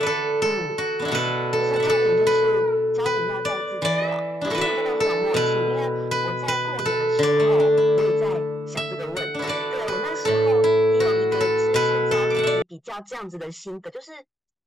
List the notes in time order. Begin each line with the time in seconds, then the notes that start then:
Already playing: D3 F#4 E5 F#5 A5
0.01 B4 D5
0.07 A4
0.42 A4
0.78 F#4
0.99 B3 D4
1.05 E4 F#4
1.11 B2 A4 B4
1.53 A4
1.74 F#5 A5
1.80 D5 E5
1.85 B4
1.90 A4
2.27 B4
2.74 A4
3.06 B4
3.45 D5
3.82 E3 D5
4.07 E5
4.41 D4 E4
4.50 F#4 A4
4.55 B4 D5
4.61 E5
5.00 A4
5.34 B2 B4
6.11 B4
6.48 B4
6.79 B4
6.86 A4
7.19 D3
7.23 D5
7.40 A3
7.60 D4
7.77 E4
7.98 A4
8.77 E5
9.16 F#5
9.34 D4
9.39 E4 F#4
9.44 A4 B4
9.49 D5
9.88 B4
10.25 A2 A4
10.64 E4
11.00 F#4
11.32 B4
11.41 A4
11.74 B2 B4
12.11 A4
12.30 D6
12.35 F#5 A5 B5
12.43 D5 E5